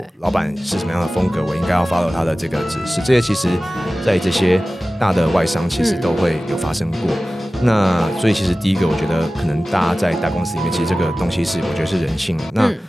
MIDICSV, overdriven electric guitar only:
0, 0, Header, 1, 2, 480
1, 0, Start_track
1, 0, Tempo, 454890
1, 270, Time_signature, 4, 2, 24, 8
1, 13191, End_track
2, 0, Start_track
2, 0, Title_t, "Overdriven electric guitar"
2, 0, Program_c, 0, 29
2, 274, Note_on_c, 0, 49, 71
2, 275, Note_on_c, 0, 56, 80
2, 722, Note_off_c, 0, 49, 0
2, 722, Note_off_c, 0, 56, 0
2, 752, Note_on_c, 0, 49, 74
2, 760, Note_on_c, 0, 58, 87
2, 1042, Note_off_c, 0, 49, 0
2, 1046, Note_off_c, 0, 58, 0
2, 1057, Note_on_c, 0, 49, 60
2, 1064, Note_on_c, 0, 58, 60
2, 1209, Note_off_c, 0, 49, 0
2, 1212, Note_off_c, 0, 58, 0
2, 1219, Note_on_c, 0, 49, 63
2, 1229, Note_on_c, 0, 56, 75
2, 1676, Note_off_c, 0, 49, 0
2, 1681, Note_off_c, 0, 56, 0
2, 1709, Note_on_c, 0, 49, 67
2, 1716, Note_on_c, 0, 58, 78
2, 2002, Note_off_c, 0, 49, 0
2, 2006, Note_off_c, 0, 58, 0
2, 2031, Note_on_c, 0, 49, 71
2, 2040, Note_on_c, 0, 58, 83
2, 2177, Note_off_c, 0, 49, 0
2, 2181, Note_off_c, 0, 58, 0
2, 2190, Note_on_c, 0, 42, 68
2, 2193, Note_on_c, 0, 49, 82
2, 2642, Note_off_c, 0, 42, 0
2, 2644, Note_off_c, 0, 49, 0
2, 2673, Note_on_c, 0, 42, 74
2, 2675, Note_on_c, 0, 51, 88
2, 2965, Note_off_c, 0, 42, 0
2, 2966, Note_off_c, 0, 51, 0
2, 2989, Note_on_c, 0, 42, 76
2, 2991, Note_on_c, 0, 51, 67
2, 3137, Note_off_c, 0, 42, 0
2, 3138, Note_off_c, 0, 51, 0
2, 3149, Note_on_c, 0, 42, 74
2, 3153, Note_on_c, 0, 49, 79
2, 3603, Note_off_c, 0, 42, 0
2, 3604, Note_off_c, 0, 49, 0
2, 3634, Note_on_c, 0, 42, 72
2, 3641, Note_on_c, 0, 51, 78
2, 3926, Note_off_c, 0, 42, 0
2, 3930, Note_off_c, 0, 51, 0
2, 3953, Note_on_c, 0, 42, 79
2, 3960, Note_on_c, 0, 51, 80
2, 4099, Note_off_c, 0, 42, 0
2, 4103, Note_off_c, 0, 51, 0
2, 4430, Note_on_c, 0, 65, 93
2, 4436, Note_on_c, 0, 59, 85
2, 4441, Note_on_c, 0, 49, 69
2, 4441, Note_on_c, 0, 56, 83
2, 4584, Note_off_c, 0, 49, 0
2, 4593, Note_off_c, 0, 59, 0
2, 4594, Note_off_c, 0, 56, 0
2, 4594, Note_off_c, 0, 65, 0
2, 4596, Note_on_c, 0, 49, 70
2, 4606, Note_on_c, 0, 59, 83
2, 4607, Note_on_c, 0, 56, 77
2, 4610, Note_on_c, 0, 65, 77
2, 4967, Note_off_c, 0, 49, 0
2, 4972, Note_off_c, 0, 59, 0
2, 4973, Note_off_c, 0, 56, 0
2, 4974, Note_off_c, 0, 65, 0
2, 5395, Note_on_c, 0, 65, 88
2, 5401, Note_on_c, 0, 56, 76
2, 5401, Note_on_c, 0, 59, 83
2, 5408, Note_on_c, 0, 49, 76
2, 5540, Note_off_c, 0, 49, 0
2, 5549, Note_off_c, 0, 56, 0
2, 5550, Note_off_c, 0, 59, 0
2, 5552, Note_on_c, 0, 49, 70
2, 5553, Note_off_c, 0, 65, 0
2, 5561, Note_on_c, 0, 56, 66
2, 5563, Note_on_c, 0, 59, 81
2, 5565, Note_on_c, 0, 65, 79
2, 5925, Note_off_c, 0, 49, 0
2, 5930, Note_off_c, 0, 56, 0
2, 5930, Note_off_c, 0, 59, 0
2, 5932, Note_off_c, 0, 65, 0
2, 6357, Note_on_c, 0, 65, 97
2, 6362, Note_on_c, 0, 59, 99
2, 6367, Note_on_c, 0, 56, 87
2, 6369, Note_on_c, 0, 49, 76
2, 6503, Note_off_c, 0, 49, 0
2, 6508, Note_off_c, 0, 56, 0
2, 6512, Note_off_c, 0, 59, 0
2, 6515, Note_on_c, 0, 49, 74
2, 6517, Note_off_c, 0, 65, 0
2, 6521, Note_on_c, 0, 56, 74
2, 6525, Note_on_c, 0, 59, 79
2, 6528, Note_on_c, 0, 65, 85
2, 6886, Note_off_c, 0, 49, 0
2, 6889, Note_off_c, 0, 56, 0
2, 6891, Note_off_c, 0, 59, 0
2, 6893, Note_off_c, 0, 65, 0
2, 7311, Note_on_c, 0, 65, 91
2, 7320, Note_on_c, 0, 59, 88
2, 7321, Note_on_c, 0, 56, 81
2, 7326, Note_on_c, 0, 49, 73
2, 7459, Note_off_c, 0, 49, 0
2, 7465, Note_off_c, 0, 56, 0
2, 7467, Note_off_c, 0, 59, 0
2, 7472, Note_on_c, 0, 49, 70
2, 7474, Note_off_c, 0, 65, 0
2, 7478, Note_on_c, 0, 56, 74
2, 7480, Note_on_c, 0, 59, 86
2, 7488, Note_on_c, 0, 65, 77
2, 7844, Note_off_c, 0, 49, 0
2, 7847, Note_off_c, 0, 56, 0
2, 7848, Note_off_c, 0, 59, 0
2, 7852, Note_off_c, 0, 65, 0
2, 8285, Note_on_c, 0, 65, 100
2, 8289, Note_on_c, 0, 56, 86
2, 8289, Note_on_c, 0, 59, 83
2, 8295, Note_on_c, 0, 49, 81
2, 8422, Note_off_c, 0, 49, 0
2, 8428, Note_off_c, 0, 56, 0
2, 8431, Note_off_c, 0, 59, 0
2, 8435, Note_on_c, 0, 49, 81
2, 8437, Note_off_c, 0, 65, 0
2, 8441, Note_on_c, 0, 56, 73
2, 8444, Note_on_c, 0, 59, 81
2, 8449, Note_on_c, 0, 65, 85
2, 8805, Note_off_c, 0, 49, 0
2, 8808, Note_off_c, 0, 56, 0
2, 8809, Note_off_c, 0, 59, 0
2, 8812, Note_off_c, 0, 65, 0
2, 9236, Note_on_c, 0, 65, 87
2, 9242, Note_on_c, 0, 59, 82
2, 9247, Note_on_c, 0, 56, 91
2, 9251, Note_on_c, 0, 49, 71
2, 9381, Note_off_c, 0, 49, 0
2, 9386, Note_off_c, 0, 56, 0
2, 9393, Note_off_c, 0, 59, 0
2, 9394, Note_on_c, 0, 49, 76
2, 9395, Note_off_c, 0, 65, 0
2, 9399, Note_on_c, 0, 56, 72
2, 9406, Note_on_c, 0, 59, 79
2, 9410, Note_on_c, 0, 65, 75
2, 9764, Note_off_c, 0, 49, 0
2, 9766, Note_off_c, 0, 56, 0
2, 9769, Note_off_c, 0, 59, 0
2, 9771, Note_off_c, 0, 65, 0
2, 10187, Note_on_c, 0, 65, 102
2, 10193, Note_on_c, 0, 59, 83
2, 10198, Note_on_c, 0, 49, 80
2, 10198, Note_on_c, 0, 56, 81
2, 10339, Note_off_c, 0, 49, 0
2, 10348, Note_off_c, 0, 56, 0
2, 10348, Note_off_c, 0, 59, 0
2, 10349, Note_off_c, 0, 65, 0
2, 10351, Note_on_c, 0, 49, 75
2, 10360, Note_on_c, 0, 56, 67
2, 10361, Note_on_c, 0, 59, 77
2, 10365, Note_on_c, 0, 65, 82
2, 10721, Note_off_c, 0, 49, 0
2, 10726, Note_off_c, 0, 56, 0
2, 10726, Note_off_c, 0, 59, 0
2, 10728, Note_off_c, 0, 65, 0
2, 11148, Note_on_c, 0, 65, 85
2, 11150, Note_on_c, 0, 59, 74
2, 11159, Note_on_c, 0, 56, 85
2, 11161, Note_on_c, 0, 49, 68
2, 11294, Note_off_c, 0, 49, 0
2, 11296, Note_off_c, 0, 56, 0
2, 11305, Note_off_c, 0, 59, 0
2, 11307, Note_on_c, 0, 49, 65
2, 11308, Note_on_c, 0, 56, 65
2, 11309, Note_off_c, 0, 65, 0
2, 11317, Note_on_c, 0, 59, 72
2, 11320, Note_on_c, 0, 65, 78
2, 11678, Note_off_c, 0, 49, 0
2, 11679, Note_off_c, 0, 56, 0
2, 11683, Note_off_c, 0, 59, 0
2, 11684, Note_off_c, 0, 65, 0
2, 12108, Note_on_c, 0, 70, 91
2, 12111, Note_on_c, 0, 64, 82
2, 12112, Note_on_c, 0, 61, 75
2, 12119, Note_on_c, 0, 54, 88
2, 12253, Note_off_c, 0, 54, 0
2, 12256, Note_off_c, 0, 61, 0
2, 12261, Note_off_c, 0, 64, 0
2, 12266, Note_on_c, 0, 54, 75
2, 12268, Note_off_c, 0, 70, 0
2, 12269, Note_on_c, 0, 61, 72
2, 12273, Note_on_c, 0, 64, 74
2, 12278, Note_on_c, 0, 70, 75
2, 12636, Note_off_c, 0, 54, 0
2, 12638, Note_off_c, 0, 61, 0
2, 12640, Note_off_c, 0, 64, 0
2, 12642, Note_off_c, 0, 70, 0
2, 13074, Note_on_c, 0, 70, 102
2, 13079, Note_on_c, 0, 64, 92
2, 13085, Note_on_c, 0, 61, 74
2, 13087, Note_on_c, 0, 54, 77
2, 13191, Note_off_c, 0, 54, 0
2, 13191, Note_off_c, 0, 61, 0
2, 13191, Note_off_c, 0, 64, 0
2, 13191, Note_off_c, 0, 70, 0
2, 13191, End_track
0, 0, End_of_file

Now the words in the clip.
老板是什么样的风格，我应该要 follow 他的这个指示。这些其实，在这些大的外商其实都会有发生过。嗯、那所以，其实第一个，我觉得可能大家在大公司里面，其实这个东西是我觉得是人性。那